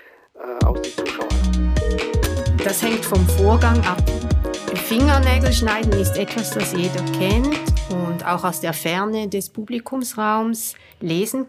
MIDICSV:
0, 0, Header, 1, 7, 480
1, 0, Start_track
1, 0, Tempo, 461538
1, 638, Time_signature, 4, 2, 24, 8
1, 9795, End_track
2, 0, Start_track
2, 0, Title_t, "Analog synth pad"
2, 0, Program_c, 0, 89
2, 638, Note_on_c, 0, 63, 89
2, 1401, Note_on_c, 0, 82, 69
2, 2317, Note_off_c, 0, 63, 0
2, 2320, Note_on_c, 0, 52, 77
2, 2855, Note_on_c, 0, 80, 86
2, 2940, Note_on_c, 0, 75, 80
2, 3095, Note_off_c, 0, 82, 0
2, 4239, Note_off_c, 0, 52, 0
2, 4239, Note_on_c, 0, 63, 81
2, 4416, Note_on_c, 0, 73, 76
2, 4856, Note_off_c, 0, 80, 0
2, 5123, Note_off_c, 0, 75, 0
2, 5215, Note_on_c, 0, 78, 76
2, 6397, Note_on_c, 0, 49, 87
2, 6398, Note_off_c, 0, 63, 0
2, 6669, Note_on_c, 0, 64, 94
2, 6876, Note_on_c, 0, 82, 90
2, 7176, Note_off_c, 0, 73, 0
2, 7177, Note_off_c, 0, 78, 0
2, 7274, Note_on_c, 0, 75, 74
2, 8314, Note_off_c, 0, 75, 0
2, 8315, Note_off_c, 0, 64, 0
2, 8317, Note_off_c, 0, 49, 0
2, 8317, Note_off_c, 0, 82, 0
2, 9795, End_track
3, 0, Start_track
3, 0, Title_t, "Digital synth lead"
3, 0, Program_c, 1, 84
3, 1836, Note_on_c, 1, 75, 91
3, 2016, Note_off_c, 1, 75, 0
3, 2317, Note_on_c, 1, 73, 86
3, 2410, Note_off_c, 1, 73, 0
3, 2459, Note_on_c, 1, 73, 75
3, 2521, Note_off_c, 1, 73, 0
3, 2937, Note_on_c, 1, 71, 98
3, 3000, Note_off_c, 1, 71, 0
3, 3031, Note_on_c, 1, 71, 80
3, 3127, Note_off_c, 1, 71, 0
3, 3418, Note_on_c, 1, 71, 102
3, 4082, Note_off_c, 1, 71, 0
3, 5680, Note_on_c, 1, 75, 92
3, 5858, Note_off_c, 1, 75, 0
3, 6160, Note_on_c, 1, 73, 95
3, 6251, Note_off_c, 1, 73, 0
3, 6302, Note_on_c, 1, 73, 79
3, 6363, Note_off_c, 1, 73, 0
3, 9795, End_track
4, 0, Start_track
4, 0, Title_t, "Tine electric piano"
4, 0, Program_c, 2, 4
4, 779, Note_on_c, 2, 63, 88
4, 779, Note_on_c, 2, 66, 79
4, 779, Note_on_c, 2, 70, 77
4, 779, Note_on_c, 2, 73, 93
4, 878, Note_off_c, 2, 63, 0
4, 878, Note_off_c, 2, 66, 0
4, 878, Note_off_c, 2, 70, 0
4, 878, Note_off_c, 2, 73, 0
4, 1019, Note_on_c, 2, 63, 95
4, 1019, Note_on_c, 2, 66, 85
4, 1019, Note_on_c, 2, 70, 86
4, 1019, Note_on_c, 2, 73, 102
4, 1081, Note_off_c, 2, 63, 0
4, 1081, Note_off_c, 2, 66, 0
4, 1081, Note_off_c, 2, 70, 0
4, 1081, Note_off_c, 2, 73, 0
4, 2316, Note_on_c, 2, 63, 91
4, 2317, Note_on_c, 2, 66, 86
4, 2317, Note_on_c, 2, 68, 81
4, 2317, Note_on_c, 2, 73, 101
4, 2409, Note_off_c, 2, 63, 0
4, 2409, Note_off_c, 2, 66, 0
4, 2409, Note_off_c, 2, 68, 0
4, 2409, Note_off_c, 2, 73, 0
4, 2700, Note_on_c, 2, 66, 80
4, 2701, Note_on_c, 2, 63, 87
4, 2701, Note_on_c, 2, 68, 81
4, 2701, Note_on_c, 2, 71, 98
4, 2799, Note_off_c, 2, 63, 0
4, 2799, Note_off_c, 2, 66, 0
4, 2799, Note_off_c, 2, 68, 0
4, 2799, Note_off_c, 2, 71, 0
4, 2940, Note_on_c, 2, 63, 93
4, 2940, Note_on_c, 2, 66, 86
4, 2940, Note_on_c, 2, 68, 91
4, 2940, Note_on_c, 2, 71, 105
4, 3001, Note_off_c, 2, 63, 0
4, 3001, Note_off_c, 2, 66, 0
4, 3001, Note_off_c, 2, 68, 0
4, 3002, Note_off_c, 2, 71, 0
4, 4235, Note_on_c, 2, 70, 85
4, 4236, Note_on_c, 2, 63, 92
4, 4236, Note_on_c, 2, 66, 86
4, 4236, Note_on_c, 2, 75, 101
4, 4328, Note_off_c, 2, 63, 0
4, 4328, Note_off_c, 2, 70, 0
4, 4328, Note_off_c, 2, 75, 0
4, 4329, Note_off_c, 2, 66, 0
4, 4621, Note_on_c, 2, 66, 81
4, 4621, Note_on_c, 2, 70, 81
4, 4622, Note_on_c, 2, 63, 89
4, 4622, Note_on_c, 2, 73, 100
4, 4719, Note_off_c, 2, 66, 0
4, 4719, Note_off_c, 2, 70, 0
4, 4719, Note_off_c, 2, 73, 0
4, 4720, Note_off_c, 2, 63, 0
4, 4863, Note_on_c, 2, 63, 95
4, 4863, Note_on_c, 2, 66, 88
4, 4863, Note_on_c, 2, 70, 87
4, 4863, Note_on_c, 2, 73, 107
4, 4923, Note_off_c, 2, 63, 0
4, 4923, Note_off_c, 2, 66, 0
4, 4923, Note_off_c, 2, 70, 0
4, 4923, Note_off_c, 2, 73, 0
4, 6157, Note_on_c, 2, 63, 90
4, 6158, Note_on_c, 2, 66, 85
4, 6158, Note_on_c, 2, 70, 86
4, 6158, Note_on_c, 2, 75, 104
4, 6249, Note_off_c, 2, 63, 0
4, 6249, Note_off_c, 2, 66, 0
4, 6249, Note_off_c, 2, 70, 0
4, 6249, Note_off_c, 2, 75, 0
4, 9795, End_track
5, 0, Start_track
5, 0, Title_t, "Ambient pad"
5, 0, Program_c, 3, 92
5, 633, Note_on_c, 3, 66, 93
5, 634, Note_on_c, 3, 58, 82
5, 634, Note_on_c, 3, 61, 78
5, 635, Note_on_c, 3, 63, 77
5, 2299, Note_off_c, 3, 58, 0
5, 2299, Note_off_c, 3, 61, 0
5, 2299, Note_off_c, 3, 63, 0
5, 2319, Note_on_c, 3, 56, 84
5, 2319, Note_on_c, 3, 63, 79
5, 2320, Note_on_c, 3, 59, 74
5, 4219, Note_off_c, 3, 56, 0
5, 4219, Note_off_c, 3, 59, 0
5, 4239, Note_on_c, 3, 58, 84
5, 4240, Note_on_c, 3, 61, 76
5, 6354, Note_off_c, 3, 66, 0
5, 6357, Note_off_c, 3, 63, 0
5, 6376, Note_off_c, 3, 58, 0
5, 6377, Note_off_c, 3, 61, 0
5, 9795, End_track
6, 0, Start_track
6, 0, Title_t, "Wobble bass"
6, 0, Program_c, 4, 39
6, 636, Note_on_c, 4, 35, 100
6, 741, Note_off_c, 4, 35, 0
6, 1354, Note_on_c, 4, 35, 90
6, 2034, Note_off_c, 4, 35, 0
6, 2315, Note_on_c, 4, 40, 92
6, 2503, Note_off_c, 4, 40, 0
6, 2555, Note_on_c, 4, 40, 104
6, 2661, Note_off_c, 4, 40, 0
6, 3276, Note_on_c, 4, 40, 94
6, 3954, Note_off_c, 4, 40, 0
6, 4237, Note_on_c, 4, 39, 92
6, 4425, Note_off_c, 4, 39, 0
6, 4477, Note_on_c, 4, 39, 100
6, 4582, Note_off_c, 4, 39, 0
6, 5197, Note_on_c, 4, 39, 89
6, 5875, Note_off_c, 4, 39, 0
6, 6155, Note_on_c, 4, 42, 91
6, 6343, Note_off_c, 4, 42, 0
6, 9795, End_track
7, 0, Start_track
7, 0, Title_t, "Drums"
7, 633, Note_on_c, 9, 42, 68
7, 635, Note_on_c, 9, 36, 120
7, 737, Note_off_c, 9, 42, 0
7, 739, Note_off_c, 9, 36, 0
7, 873, Note_on_c, 9, 46, 112
7, 977, Note_off_c, 9, 46, 0
7, 1020, Note_on_c, 9, 37, 52
7, 1020, Note_on_c, 9, 42, 68
7, 1115, Note_on_c, 9, 39, 122
7, 1124, Note_off_c, 9, 37, 0
7, 1124, Note_off_c, 9, 42, 0
7, 1219, Note_off_c, 9, 39, 0
7, 1260, Note_on_c, 9, 37, 73
7, 1260, Note_on_c, 9, 42, 38
7, 1355, Note_on_c, 9, 46, 95
7, 1364, Note_off_c, 9, 37, 0
7, 1364, Note_off_c, 9, 42, 0
7, 1459, Note_off_c, 9, 46, 0
7, 1499, Note_on_c, 9, 42, 66
7, 1595, Note_off_c, 9, 42, 0
7, 1595, Note_on_c, 9, 42, 66
7, 1699, Note_off_c, 9, 42, 0
7, 1835, Note_on_c, 9, 46, 109
7, 1836, Note_on_c, 9, 36, 105
7, 1939, Note_off_c, 9, 46, 0
7, 1940, Note_off_c, 9, 36, 0
7, 1983, Note_on_c, 9, 42, 53
7, 2076, Note_on_c, 9, 39, 118
7, 2087, Note_off_c, 9, 42, 0
7, 2180, Note_off_c, 9, 39, 0
7, 2221, Note_on_c, 9, 36, 62
7, 2221, Note_on_c, 9, 42, 66
7, 2317, Note_on_c, 9, 37, 71
7, 2317, Note_on_c, 9, 46, 99
7, 2325, Note_off_c, 9, 36, 0
7, 2325, Note_off_c, 9, 42, 0
7, 2421, Note_off_c, 9, 37, 0
7, 2421, Note_off_c, 9, 46, 0
7, 2462, Note_on_c, 9, 42, 37
7, 2557, Note_off_c, 9, 42, 0
7, 2557, Note_on_c, 9, 42, 65
7, 2661, Note_off_c, 9, 42, 0
7, 2702, Note_on_c, 9, 39, 67
7, 2797, Note_on_c, 9, 46, 108
7, 2806, Note_off_c, 9, 39, 0
7, 2901, Note_off_c, 9, 46, 0
7, 2943, Note_on_c, 9, 37, 53
7, 2943, Note_on_c, 9, 42, 64
7, 3036, Note_on_c, 9, 39, 127
7, 3047, Note_off_c, 9, 37, 0
7, 3047, Note_off_c, 9, 42, 0
7, 3140, Note_off_c, 9, 39, 0
7, 3180, Note_on_c, 9, 37, 75
7, 3180, Note_on_c, 9, 42, 37
7, 3274, Note_on_c, 9, 46, 93
7, 3284, Note_off_c, 9, 37, 0
7, 3284, Note_off_c, 9, 42, 0
7, 3378, Note_off_c, 9, 46, 0
7, 3421, Note_on_c, 9, 42, 67
7, 3516, Note_off_c, 9, 42, 0
7, 3516, Note_on_c, 9, 42, 65
7, 3620, Note_off_c, 9, 42, 0
7, 3756, Note_on_c, 9, 46, 112
7, 3860, Note_off_c, 9, 46, 0
7, 3901, Note_on_c, 9, 42, 53
7, 3998, Note_on_c, 9, 39, 118
7, 4005, Note_off_c, 9, 42, 0
7, 4102, Note_off_c, 9, 39, 0
7, 4143, Note_on_c, 9, 36, 111
7, 4143, Note_on_c, 9, 42, 62
7, 4237, Note_on_c, 9, 46, 97
7, 4247, Note_off_c, 9, 36, 0
7, 4247, Note_off_c, 9, 42, 0
7, 4341, Note_off_c, 9, 46, 0
7, 4382, Note_on_c, 9, 42, 36
7, 4478, Note_off_c, 9, 42, 0
7, 4478, Note_on_c, 9, 36, 127
7, 4478, Note_on_c, 9, 42, 65
7, 4582, Note_off_c, 9, 36, 0
7, 4582, Note_off_c, 9, 42, 0
7, 4720, Note_on_c, 9, 46, 101
7, 4824, Note_off_c, 9, 46, 0
7, 4864, Note_on_c, 9, 37, 54
7, 4864, Note_on_c, 9, 42, 62
7, 4959, Note_on_c, 9, 39, 126
7, 4968, Note_off_c, 9, 37, 0
7, 4968, Note_off_c, 9, 42, 0
7, 5063, Note_off_c, 9, 39, 0
7, 5104, Note_on_c, 9, 37, 71
7, 5104, Note_on_c, 9, 42, 36
7, 5198, Note_on_c, 9, 46, 95
7, 5208, Note_off_c, 9, 37, 0
7, 5208, Note_off_c, 9, 42, 0
7, 5302, Note_off_c, 9, 46, 0
7, 5342, Note_on_c, 9, 42, 66
7, 5438, Note_off_c, 9, 42, 0
7, 5438, Note_on_c, 9, 42, 65
7, 5542, Note_off_c, 9, 42, 0
7, 5676, Note_on_c, 9, 46, 106
7, 5678, Note_on_c, 9, 36, 111
7, 5780, Note_off_c, 9, 46, 0
7, 5782, Note_off_c, 9, 36, 0
7, 5824, Note_on_c, 9, 42, 52
7, 5918, Note_on_c, 9, 39, 127
7, 5928, Note_off_c, 9, 42, 0
7, 6022, Note_off_c, 9, 39, 0
7, 6063, Note_on_c, 9, 36, 65
7, 6063, Note_on_c, 9, 42, 64
7, 6158, Note_on_c, 9, 37, 69
7, 6158, Note_on_c, 9, 46, 90
7, 6167, Note_off_c, 9, 36, 0
7, 6167, Note_off_c, 9, 42, 0
7, 6262, Note_off_c, 9, 37, 0
7, 6262, Note_off_c, 9, 46, 0
7, 6301, Note_on_c, 9, 42, 35
7, 6397, Note_off_c, 9, 42, 0
7, 6397, Note_on_c, 9, 42, 66
7, 6501, Note_off_c, 9, 42, 0
7, 6541, Note_on_c, 9, 39, 65
7, 6636, Note_on_c, 9, 46, 104
7, 6645, Note_off_c, 9, 39, 0
7, 6740, Note_off_c, 9, 46, 0
7, 6779, Note_on_c, 9, 37, 51
7, 6779, Note_on_c, 9, 42, 64
7, 6874, Note_on_c, 9, 39, 126
7, 6883, Note_off_c, 9, 37, 0
7, 6883, Note_off_c, 9, 42, 0
7, 6978, Note_off_c, 9, 39, 0
7, 7018, Note_on_c, 9, 37, 68
7, 7018, Note_on_c, 9, 42, 38
7, 7113, Note_on_c, 9, 46, 89
7, 7122, Note_off_c, 9, 37, 0
7, 7122, Note_off_c, 9, 42, 0
7, 7217, Note_off_c, 9, 46, 0
7, 7258, Note_on_c, 9, 42, 68
7, 7353, Note_off_c, 9, 42, 0
7, 7353, Note_on_c, 9, 42, 66
7, 7457, Note_off_c, 9, 42, 0
7, 7595, Note_on_c, 9, 46, 108
7, 7598, Note_on_c, 9, 36, 66
7, 7699, Note_off_c, 9, 46, 0
7, 7702, Note_off_c, 9, 36, 0
7, 7739, Note_on_c, 9, 42, 53
7, 7834, Note_on_c, 9, 39, 121
7, 7843, Note_off_c, 9, 42, 0
7, 7938, Note_off_c, 9, 39, 0
7, 7981, Note_on_c, 9, 42, 62
7, 7983, Note_on_c, 9, 36, 110
7, 8077, Note_on_c, 9, 46, 88
7, 8085, Note_off_c, 9, 42, 0
7, 8087, Note_off_c, 9, 36, 0
7, 8181, Note_off_c, 9, 46, 0
7, 8221, Note_on_c, 9, 42, 37
7, 8325, Note_off_c, 9, 42, 0
7, 9795, End_track
0, 0, End_of_file